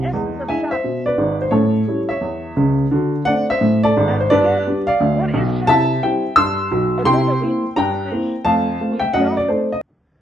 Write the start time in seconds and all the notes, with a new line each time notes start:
0.13 E2 G#3
0.48 G#3 D4 E4 E5 G#5
0.71 C5 E5
0.84 B2
1.06 B4 D5
1.18 G#1 G#2
1.42 C5
1.51 A2 C#4 A4 C#5
1.88 G3 C#4 E4
2.09 C#5 E5
2.21 E2
2.56 C#2 C#3
2.91 D3 F#4
3.25 A3 C4 D4 D5 F#5
3.50 C5 E5
3.61 A2
3.84 A4 D5
3.97 G#1 G#2
4.20 C5
4.30 G2 B3 B4 D5
4.67 G3 B3 D4
4.87 D5 F5
5.00 D2
5.34 B1 B2
5.67 C3 E4 E5 A5
6.03 G3 C4 E4 E5 G5
6.36 G2 C6 E6
6.71 B1 B2
7.05 C3 E4 G5 C6
7.42 A#3 C4 E4
7.76 G2 G5 A#5
8.11 A#3 C4 E4
8.45 F2 A3 F5 A5
8.80 A3 C4 F4
8.99 E5 G5
9.13 F#2 A3 D#5 F#5
9.37 D5
9.48 A3 C4 D#4 A4 C5
9.72 D#5